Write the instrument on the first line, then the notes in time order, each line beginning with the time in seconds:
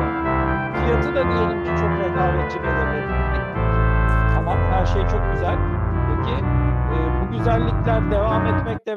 pipe organ
Already playing: E4
0.00 F5
0.24 C2 C3 E5
0.47 G5
0.72 D2 D3 F4 F5
1.19 F2 F3
1.66 E2 E3 E5
1.90 D5
2.14 D2 D3 C5
2.38 B4
2.62 C2 C3 G4 C5
2.85 D5
3.08 B1 B2 E5
3.31 D5
3.54 A1 A2 A4 C5
4.49 F1 F2 B4
4.98 A4
5.22 G4
5.46 G1 G2 F4
5.69 A1 A2
5.92 B1 B2 E4
6.17 C2 C3
6.41 B1 B2 D4
6.89 F4
7.37 A1 A2 E4
7.59 G1 G2
7.82 A1 A2 D4
8.06 B1 B2
8.29 F#2 F#3 D#4
8.76 D#2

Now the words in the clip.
var. Fiyatı da diyelim ki çok rekabetçi belirledik. Tamam, her şey çok güzel. Peki e, bu güzellikler devam etmekle